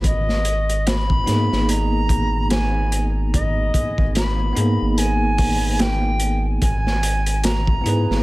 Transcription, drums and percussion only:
0.04 kick loud
0.04 closed hi-hat medium
0.29 snare soft
0.45 closed hi-hat medium
0.69 closed hi-hat soft
0.87 snare loud
0.87 closed hi-hat medium
1.10 kick medium
1.27 snare soft
1.27 closed hi-hat medium
1.53 snare soft
1.69 closed hi-hat medium
2.09 kick loud
2.09 closed hi-hat medium
2.50 snare loud
2.50 closed hi-hat medium
2.92 closed hi-hat medium
3.34 kick loud
3.34 closed hi-hat medium
3.74 kick medium
3.74 closed hi-hat medium
3.98 kick medium
4.15 snare loud
4.15 closed hi-hat medium
4.56 closed hi-hat medium
4.98 closed hi-hat medium
5.38 kick loud
5.38 open hi-hat medium
5.79 snare loud
5.79 closed hi-hat medium
6.20 closed hi-hat medium
6.62 kick loud
6.62 closed hi-hat medium
6.87 snare soft
7.03 closed hi-hat medium
7.26 closed hi-hat soft
7.44 snare loud
7.44 closed hi-hat medium
7.67 kick medium
7.86 closed hi-hat medium
8.11 snare soft

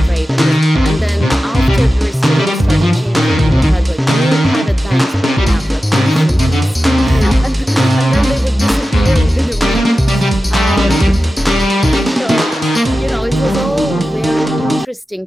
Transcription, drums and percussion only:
0.16 ride medium
0.29 snare medium
0.39 snare loud
0.39 clap loud
0.39 open hi-hat medium
0.53 ride soft
0.63 ride medium
0.76 kick loud
0.86 ride medium
1.09 ride medium
1.31 snare loud
1.31 clap loud
1.31 ride medium
1.45 snare soft
1.55 kick medium
1.55 ride medium
1.68 kick medium
1.78 kick loud
1.78 ride medium
2.01 snare soft
2.01 ride medium
2.24 snare loud
2.24 clap loud
2.24 ride medium
2.37 snare medium
2.47 ride medium
2.60 kick loud
2.70 ride medium
2.93 ride medium
3.16 snare loud
3.16 clap loud
3.16 ride medium
3.29 snare medium
3.39 kick medium
3.39 ride medium
3.52 kick loud
3.62 kick loud
3.62 ride medium
3.85 ride medium
3.98 snare medium
4.08 snare loud
4.08 clap loud
4.08 open hi-hat medium
4.22 ride soft
4.32 snare loud
4.32 ride medium
4.45 snare soft
4.55 snare medium
4.55 ride medium
4.68 kick medium
4.78 ride medium
5.00 snare loud
5.00 clap loud
5.00 ride medium
5.14 snare soft
5.24 snare loud
5.24 ride medium
5.37 kick loud
5.46 kick loud
5.46 ride medium
5.46 tambourine soft
5.60 tambourine soft
5.70 snare soft
5.70 ride medium
5.83 tambourine medium
5.93 snare loud
5.93 clap loud
5.93 ride medium
5.93 tambourine medium
6.06 snare medium
6.06 tambourine soft
6.16 snare medium
6.16 ride medium
6.29 kick loud
6.29 tambourine medium
6.39 ride medium
6.39 tambourine soft
6.52 tambourine soft
6.62 ride medium
6.75 tambourine medium
6.85 snare loud
6.85 clap loud
6.85 ride medium
6.98 snare medium
6.98 tambourine soft
7.08 kick medium
7.08 ride medium
7.21 kick medium
7.21 tambourine medium
7.31 kick loud
7.31 ride medium
7.31 tambourine medium
7.44 tambourine soft
7.54 ride medium
7.67 snare medium
7.67 tambourine medium
7.77 snare loud
7.77 clap loud
7.77 open hi-hat medium
7.77 tambourine soft
7.90 ride soft
7.90 tambourine soft
8.00 ride medium
8.13 kick medium
8.13 tambourine medium
8.23 ride medium
8.23 tambourine soft
8.36 tambourine soft
8.47 ride medium
8.59 tambourine medium
8.69 snare loud
8.69 clap loud
8.69 ride medium
8.69 tambourine soft
8.83 snare soft
8.83 tambourine soft
8.93 kick medium
8.93 ride medium
9.06 kick loud
9.06 tambourine medium
9.16 kick loud
9.16 ride medium
9.16 tambourine medium
9.29 tambourine soft
9.39 snare soft
9.39 ride medium
9.52 tambourine medium
9.62 snare loud
9.62 clap loud
9.62 ride medium
9.62 tambourine medium
9.75 snare medium
9.75 tambourine soft
9.85 snare medium
9.85 ride medium
9.98 kick loud
9.98 tambourine medium
10.08 ride medium
10.08 tambourine medium
10.21 tambourine soft
10.31 ride medium
10.44 tambourine medium
10.54 clap medium
10.54 ride medium
10.54 tambourine soft
10.67 tambourine soft
10.77 snare loud
10.77 ride medium
10.90 snare loud
10.90 ride medium
10.90 tambourine medium
11.00 kick loud
11.00 ride medium
11.00 tambourine medium
11.13 tambourine soft
11.24 ride medium
11.36 snare medium
11.36 tambourine medium
11.46 snare loud
11.46 clap loud
11.46 open hi-hat medium
11.46 tambourine medium
11.60 ride soft
11.60 tambourine soft
11.70 ride medium
11.83 kick loud
11.83 tambourine medium
11.93 snare loud
11.93 ride medium
11.93 tambourine medium
12.06 snare loud
12.06 ride medium
12.06 tambourine soft
12.16 snare loud
12.16 ride medium
12.29 snare loud
12.29 ride medium
12.29 tambourine medium
12.39 snare loud
12.39 clap loud
12.39 ride medium
12.39 tambourine medium
12.52 snare soft
12.52 tambourine soft
12.62 ride medium
12.75 tambourine medium
12.85 ride medium
13.08 snare soft
13.08 ride medium
13.31 ride medium
13.45 snare soft
13.54 snare medium
13.54 ride medium
13.78 ride medium
14.01 ride medium
14.24 ride medium
14.37 snare soft
14.47 ride medium
14.70 ride medium

